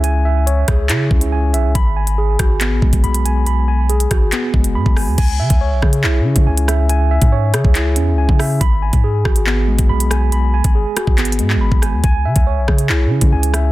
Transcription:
Already playing: 808-style bass C#2, tine electric piano C#4 E4 G#4 E5
0.04 tine electric piano G#5, closed hi-hat
0.25 tine electric piano E5
0.47 tine electric piano C#5, closed hi-hat
0.68 808-style bass C#2, tine electric piano G#4, kick, cross-stick, closed hi-hat
0.89 808-style bass C#3, tine electric piano E4, clap, closed hi-hat
1.11 808-style bass C#2, tine electric piano C#4, kick
1.21 closed hi-hat
1.32 tine electric piano G#5
1.54 808-style bass B1, tine electric piano E5, closed hi-hat
1.64 808-style bass C#2
1.75 808-style bass G#1, tine electric piano B5, kick, closed hi-hat
1.96 tine electric piano G#5
2.07 closed hi-hat
2.18 tine electric piano G#4
2.39 808-style bass G#1, tine electric piano F#4, kick, cross-stick, closed hi-hat
2.61 tine electric piano B3, clap, closed hi-hat
2.72 808-style bass A1
2.82 808-style bass G#1, tine electric piano G#3, kick
2.93 808-style bass G#1, kick, closed hi-hat
3.04 808-style bass B1, tine electric piano B5, closed hi-hat
3.14 closed hi-hat
3.25 tine electric piano G#5, closed hi-hat
3.47 tine electric piano B5, closed hi-hat
3.68 tine electric piano G#5
3.89 tine electric piano G#4, closed hi-hat
4.00 closed hi-hat
4.11 808-style bass G#1, tine electric piano F#4, kick, cross-stick, closed hi-hat
4.32 tine electric piano B3, clap, closed hi-hat
4.54 808-style bass F#1, tine electric piano G#3, kick
4.64 closed hi-hat
4.75 808-style bass G#2, tine electric piano B5
4.86 808-style bass G#1, kick
4.96 tine electric piano G#5, cross-stick, open hi-hat
5.07 808-style bass D#2
5.18 808-style bass C#2, tine electric piano G#5, kick, closed hi-hat, crash
5.40 808-style bass C#3, tine electric piano E5
5.50 808-style bass C#2, kick, closed hi-hat
5.61 tine electric piano C#5
5.72 808-style bass B1
5.82 808-style bass C#3, tine electric piano G#4, kick, cross-stick
5.93 closed hi-hat
6.04 808-style bass B1, tine electric piano E4, clap
6.20 808-style bass C#3
6.25 tine electric piano C#4
6.36 808-style bass C#3, kick, closed hi-hat
6.47 808-style bass C#2, tine electric piano G#5
6.58 closed hi-hat
6.68 tine electric piano E5, cross-stick, closed hi-hat
6.89 tine electric piano G#5, closed hi-hat
7.11 tine electric piano E5
7.22 808-style bass G#2, kick, closed hi-hat
7.32 tine electric piano C#5
7.54 808-style bass C#3, tine electric piano G#4, cross-stick, closed hi-hat
7.65 808-style bass C#2, kick
7.75 tine electric piano E4, clap, closed hi-hat
7.96 808-style bass E2, tine electric piano C#4, closed hi-hat
8.13 808-style bass C#2
8.18 tine electric piano G#5
8.29 808-style bass C#3, kick
8.39 tine electric piano E5, cross-stick, open hi-hat
8.61 808-style bass G#1, tine electric piano B5, kick, closed hi-hat
8.82 tine electric piano G#5
8.93 808-style bass G#2, kick, closed hi-hat
9.04 tine electric piano G#4
9.25 808-style bass G#1, tine electric piano F#4, kick, cross-stick
9.36 closed hi-hat
9.47 tine electric piano B3, clap
9.68 808-style bass A1, tine electric piano G#3
9.79 808-style bass G#1, kick, closed hi-hat
9.89 808-style bass B1, tine electric piano B5
10.00 closed hi-hat
10.11 tine electric piano G#5, cross-stick, closed hi-hat
10.32 tine electric piano B5, closed hi-hat
10.54 tine electric piano G#5
10.64 808-style bass G#1, kick, closed hi-hat
10.75 tine electric piano G#4
10.97 tine electric piano F#4, cross-stick, closed hi-hat
11.07 808-style bass G#1, kick
11.18 tine electric piano B3, clap, closed hi-hat
11.25 closed hi-hat
11.32 closed hi-hat
11.39 808-style bass G#2, tine electric piano G#3, closed hi-hat
11.50 clap
11.56 808-style bass G#1
11.61 tine electric piano B5
11.72 808-style bass G#1, kick
11.82 tine electric piano G#5, cross-stick, closed hi-hat
11.93 808-style bass D#2
12.04 808-style bass C#2, tine electric piano G#5, kick, closed hi-hat
12.25 808-style bass C#3, tine electric piano E5
12.36 808-style bass C#2, kick, closed hi-hat
12.47 tine electric piano C#5
12.57 808-style bass B1
12.68 808-style bass C#3, tine electric piano G#4, kick, cross-stick
12.79 closed hi-hat
12.89 808-style bass B1, tine electric piano E4, clap
13.06 808-style bass C#3
13.11 tine electric piano C#4
13.21 808-style bass C#3, kick, closed hi-hat
13.32 808-style bass C#2, tine electric piano G#5
13.43 closed hi-hat
13.54 tine electric piano E5, cross-stick, closed hi-hat

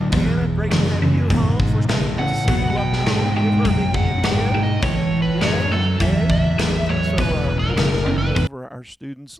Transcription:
Already playing: fingered electric bass D2, overdriven electric guitar A2 F#3
0.12 fingered electric bass E2, overdriven electric guitar E2 B2, kick, open hi-hat
0.71 overdriven electric guitar E2 C#3, fingered electric bass F#2, snare, open hi-hat
0.87 snare
1.02 overdriven electric guitar E2 C#3
1.30 overdriven electric guitar E2 B2, fingered electric bass G#2, kick, open hi-hat
1.60 kick
1.88 overdriven electric guitar E2 C#3, fingered electric bass A2, snare, open hi-hat
2.19 overdriven electric guitar E2 C#3, lead electric guitar F#5
2.48 fingered electric bass B2, overdriven electric guitar B2 F#3, kick, open hi-hat
2.70 lead electric guitar F#5
2.77 lead electric guitar G5
2.93 snare
3.06 fingered electric bass G#2, overdriven electric guitar B2 G#3, snare, open hi-hat
3.37 overdriven electric guitar B2 G#3, lead electric guitar G5
3.65 fingered electric bass F#2, overdriven electric guitar B2 F#3, kick, open hi-hat
3.94 lead electric guitar F#5, kick
4.23 fingered electric bass G#2, overdriven electric guitar B2 G#3, lead electric guitar G5, snare, open hi-hat
4.54 overdriven electric guitar B2 G#3
4.63 lead electric guitar D#5
4.82 fingered electric bass A2, overdriven electric guitar A2 E3, lead electric guitar C#5, kick, open hi-hat
5.22 lead electric guitar B4
5.41 fingered electric bass F#2, overdriven electric guitar A2 F#3, lead electric guitar C#5, snare, open hi-hat
5.72 overdriven electric guitar A2 F#3, lead electric guitar A4
6.00 fingered electric bass E2, overdriven electric guitar A2 E3, lead electric guitar E5, kick, open hi-hat
6.30 lead electric guitar E5, kick
6.59 fingered electric bass E2, overdriven electric guitar A2 F#3, snare, open hi-hat
6.89 overdriven electric guitar A2 F#3, lead electric guitar C#5
7.18 fingered electric bass E1, overdriven electric guitar E2 B2, lead electric guitar B4, kick, open hi-hat
7.59 lead electric guitar A#4
7.76 fingered electric bass F#1, overdriven electric guitar E2 C#3, snare, open hi-hat
7.93 snare
8.06 overdriven electric guitar E2 C#3
8.18 lead electric guitar B4
8.35 fingered electric bass G#1, overdriven electric guitar E2 B2, kick, open hi-hat

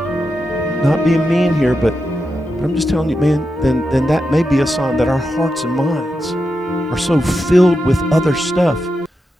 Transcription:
0.05 double bass F1, string section D#3 A3 F4, viola D#4, marimba F4, flugelhorn D#5
0.49 double bass F1, marimba A4
0.61 double bass F2
0.71 marimba F4
0.83 double bass F1
0.94 marimba D#4
1.05 double bass F1
1.27 double bass F1
1.38 double bass F1, marimba D4
1.59 double bass C2, marimba C4
1.81 marimba D4
2.03 double bass F2, marimba G4
2.26 double bass D2
2.47 double bass A1, marimba F4
2.69 double bass C2, marimba D#4
2.92 double bass D2
3.13 double bass D#2, viola D#4, marimba G4, flugelhorn G4
3.35 flugelhorn A4
3.56 double bass D#2, marimba D#4, flugelhorn A#4
3.79 double bass D#2
4.00 marimba C4, flugelhorn C5
4.13 double bass D#2
4.23 marimba D4
4.45 marimba D#4, flugelhorn D5
4.56 double bass D#2
4.67 double bass D#3, flugelhorn D#5
4.89 double bass D#2, marimba D#4
5.10 marimba G4
5.22 double bass D#3
5.33 marimba D#4, flugelhorn C5
5.55 marimba G4
5.76 marimba D#4, flugelhorn A#4
5.88 double bass D#3
6.11 double bass D#3
6.19 double bass F2, viola F4, marimba F4, flugelhorn A4
6.66 double bass F2, marimba D#4
6.89 double bass F2
7.10 marimba C4
7.22 double bass F2
7.31 marimba D4
7.55 marimba D#4
7.65 double bass F2
7.77 double bass F3
7.98 double bass F2, marimba D#4
8.20 marimba G4
8.31 double bass F3
8.42 marimba F4
8.86 marimba F4
8.98 double bass F3

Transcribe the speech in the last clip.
not being mean here, but, but I'm just telling you, man, then, then that may be a sign that our hearts and minds are so filled with other stuff.